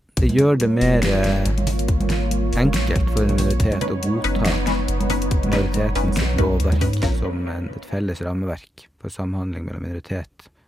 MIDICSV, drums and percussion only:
0, 0, Header, 1, 2, 480
1, 0, Start_track
1, 0, Tempo, 428571
1, 190, Time_signature, 4, 2, 24, 8
1, 9595, End_track
2, 0, Start_track
2, 0, Title_t, "Drums"
2, 190, Note_on_c, 9, 42, 84
2, 192, Note_on_c, 9, 36, 117
2, 302, Note_off_c, 9, 42, 0
2, 304, Note_off_c, 9, 36, 0
2, 327, Note_on_c, 9, 42, 39
2, 331, Note_on_c, 9, 63, 96
2, 429, Note_on_c, 9, 64, 87
2, 431, Note_off_c, 9, 42, 0
2, 431, Note_on_c, 9, 42, 56
2, 443, Note_off_c, 9, 63, 0
2, 541, Note_off_c, 9, 64, 0
2, 543, Note_off_c, 9, 42, 0
2, 671, Note_on_c, 9, 42, 82
2, 675, Note_on_c, 9, 63, 68
2, 783, Note_off_c, 9, 42, 0
2, 787, Note_off_c, 9, 63, 0
2, 910, Note_on_c, 9, 46, 64
2, 1022, Note_off_c, 9, 46, 0
2, 1047, Note_on_c, 9, 63, 82
2, 1150, Note_on_c, 9, 38, 120
2, 1150, Note_on_c, 9, 42, 83
2, 1159, Note_off_c, 9, 63, 0
2, 1262, Note_off_c, 9, 38, 0
2, 1262, Note_off_c, 9, 42, 0
2, 1389, Note_on_c, 9, 63, 64
2, 1390, Note_on_c, 9, 38, 62
2, 1390, Note_on_c, 9, 42, 55
2, 1501, Note_off_c, 9, 63, 0
2, 1502, Note_off_c, 9, 38, 0
2, 1502, Note_off_c, 9, 42, 0
2, 1629, Note_on_c, 9, 42, 83
2, 1741, Note_off_c, 9, 42, 0
2, 1765, Note_on_c, 9, 42, 39
2, 1768, Note_on_c, 9, 63, 91
2, 1869, Note_on_c, 9, 46, 100
2, 1869, Note_on_c, 9, 64, 101
2, 1877, Note_off_c, 9, 42, 0
2, 1880, Note_off_c, 9, 63, 0
2, 1981, Note_off_c, 9, 46, 0
2, 1981, Note_off_c, 9, 64, 0
2, 2006, Note_on_c, 9, 42, 61
2, 2110, Note_off_c, 9, 42, 0
2, 2110, Note_on_c, 9, 42, 85
2, 2111, Note_on_c, 9, 36, 127
2, 2222, Note_off_c, 9, 42, 0
2, 2223, Note_off_c, 9, 36, 0
2, 2244, Note_on_c, 9, 63, 102
2, 2246, Note_on_c, 9, 42, 40
2, 2350, Note_off_c, 9, 42, 0
2, 2350, Note_on_c, 9, 38, 66
2, 2350, Note_on_c, 9, 42, 56
2, 2350, Note_on_c, 9, 64, 82
2, 2356, Note_off_c, 9, 63, 0
2, 2462, Note_off_c, 9, 38, 0
2, 2462, Note_off_c, 9, 42, 0
2, 2462, Note_off_c, 9, 64, 0
2, 2584, Note_on_c, 9, 63, 72
2, 2590, Note_on_c, 9, 42, 83
2, 2696, Note_off_c, 9, 63, 0
2, 2702, Note_off_c, 9, 42, 0
2, 2829, Note_on_c, 9, 46, 63
2, 2941, Note_off_c, 9, 46, 0
2, 2967, Note_on_c, 9, 63, 99
2, 3069, Note_on_c, 9, 38, 123
2, 3069, Note_on_c, 9, 42, 85
2, 3079, Note_off_c, 9, 63, 0
2, 3181, Note_off_c, 9, 38, 0
2, 3181, Note_off_c, 9, 42, 0
2, 3310, Note_on_c, 9, 36, 113
2, 3310, Note_on_c, 9, 42, 56
2, 3312, Note_on_c, 9, 63, 62
2, 3422, Note_off_c, 9, 36, 0
2, 3422, Note_off_c, 9, 42, 0
2, 3424, Note_off_c, 9, 63, 0
2, 3549, Note_on_c, 9, 42, 83
2, 3661, Note_off_c, 9, 42, 0
2, 3685, Note_on_c, 9, 42, 38
2, 3688, Note_on_c, 9, 64, 79
2, 3693, Note_on_c, 9, 63, 92
2, 3789, Note_on_c, 9, 46, 96
2, 3791, Note_off_c, 9, 64, 0
2, 3791, Note_on_c, 9, 64, 91
2, 3797, Note_off_c, 9, 42, 0
2, 3805, Note_off_c, 9, 63, 0
2, 3901, Note_off_c, 9, 46, 0
2, 3903, Note_off_c, 9, 64, 0
2, 3925, Note_on_c, 9, 42, 61
2, 4029, Note_off_c, 9, 42, 0
2, 4029, Note_on_c, 9, 42, 84
2, 4031, Note_on_c, 9, 36, 121
2, 4141, Note_off_c, 9, 42, 0
2, 4143, Note_off_c, 9, 36, 0
2, 4165, Note_on_c, 9, 42, 39
2, 4173, Note_on_c, 9, 63, 95
2, 4269, Note_off_c, 9, 42, 0
2, 4269, Note_on_c, 9, 42, 54
2, 4269, Note_on_c, 9, 64, 84
2, 4285, Note_off_c, 9, 63, 0
2, 4381, Note_off_c, 9, 42, 0
2, 4381, Note_off_c, 9, 64, 0
2, 4510, Note_on_c, 9, 42, 79
2, 4518, Note_on_c, 9, 63, 73
2, 4622, Note_off_c, 9, 42, 0
2, 4630, Note_off_c, 9, 63, 0
2, 4750, Note_on_c, 9, 46, 62
2, 4862, Note_off_c, 9, 46, 0
2, 4884, Note_on_c, 9, 63, 92
2, 4989, Note_on_c, 9, 38, 126
2, 4989, Note_on_c, 9, 42, 81
2, 4996, Note_off_c, 9, 63, 0
2, 5101, Note_off_c, 9, 38, 0
2, 5101, Note_off_c, 9, 42, 0
2, 5229, Note_on_c, 9, 38, 64
2, 5229, Note_on_c, 9, 42, 54
2, 5235, Note_on_c, 9, 63, 67
2, 5341, Note_off_c, 9, 38, 0
2, 5341, Note_off_c, 9, 42, 0
2, 5347, Note_off_c, 9, 63, 0
2, 5470, Note_on_c, 9, 42, 82
2, 5582, Note_off_c, 9, 42, 0
2, 5606, Note_on_c, 9, 42, 38
2, 5606, Note_on_c, 9, 63, 94
2, 5709, Note_on_c, 9, 46, 95
2, 5710, Note_on_c, 9, 64, 90
2, 5718, Note_off_c, 9, 42, 0
2, 5718, Note_off_c, 9, 63, 0
2, 5821, Note_off_c, 9, 46, 0
2, 5822, Note_off_c, 9, 64, 0
2, 5844, Note_on_c, 9, 42, 61
2, 5948, Note_off_c, 9, 42, 0
2, 5948, Note_on_c, 9, 42, 79
2, 5951, Note_on_c, 9, 36, 127
2, 6060, Note_off_c, 9, 42, 0
2, 6063, Note_off_c, 9, 36, 0
2, 6085, Note_on_c, 9, 42, 39
2, 6090, Note_on_c, 9, 63, 93
2, 6189, Note_off_c, 9, 42, 0
2, 6189, Note_on_c, 9, 38, 65
2, 6189, Note_on_c, 9, 42, 53
2, 6194, Note_on_c, 9, 64, 86
2, 6202, Note_off_c, 9, 63, 0
2, 6301, Note_off_c, 9, 38, 0
2, 6301, Note_off_c, 9, 42, 0
2, 6306, Note_off_c, 9, 64, 0
2, 6430, Note_on_c, 9, 42, 78
2, 6430, Note_on_c, 9, 63, 73
2, 6542, Note_off_c, 9, 42, 0
2, 6542, Note_off_c, 9, 63, 0
2, 6669, Note_on_c, 9, 46, 62
2, 6781, Note_off_c, 9, 46, 0
2, 6811, Note_on_c, 9, 63, 92
2, 6909, Note_on_c, 9, 38, 125
2, 6909, Note_on_c, 9, 42, 79
2, 6923, Note_off_c, 9, 63, 0
2, 7021, Note_off_c, 9, 38, 0
2, 7021, Note_off_c, 9, 42, 0
2, 7145, Note_on_c, 9, 63, 75
2, 7151, Note_on_c, 9, 36, 113
2, 7151, Note_on_c, 9, 42, 51
2, 7257, Note_off_c, 9, 63, 0
2, 7263, Note_off_c, 9, 36, 0
2, 7263, Note_off_c, 9, 42, 0
2, 7390, Note_on_c, 9, 42, 78
2, 7502, Note_off_c, 9, 42, 0
2, 7524, Note_on_c, 9, 63, 104
2, 7526, Note_on_c, 9, 42, 37
2, 7526, Note_on_c, 9, 64, 91
2, 7628, Note_off_c, 9, 64, 0
2, 7628, Note_on_c, 9, 64, 103
2, 7630, Note_on_c, 9, 46, 93
2, 7631, Note_on_c, 9, 36, 68
2, 7636, Note_off_c, 9, 63, 0
2, 7638, Note_off_c, 9, 42, 0
2, 7740, Note_off_c, 9, 64, 0
2, 7742, Note_off_c, 9, 46, 0
2, 7743, Note_off_c, 9, 36, 0
2, 7765, Note_on_c, 9, 42, 60
2, 7871, Note_on_c, 9, 36, 105
2, 7871, Note_on_c, 9, 38, 106
2, 7871, Note_on_c, 9, 46, 92
2, 7877, Note_off_c, 9, 42, 0
2, 7983, Note_off_c, 9, 36, 0
2, 7983, Note_off_c, 9, 38, 0
2, 7983, Note_off_c, 9, 46, 0
2, 9595, End_track
0, 0, End_of_file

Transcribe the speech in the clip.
Det gjør det mer eh, enkelt for en minoritet å godta majoriteten sitt lovverk som en, et felles rammeverk for samhandling mellom minoritet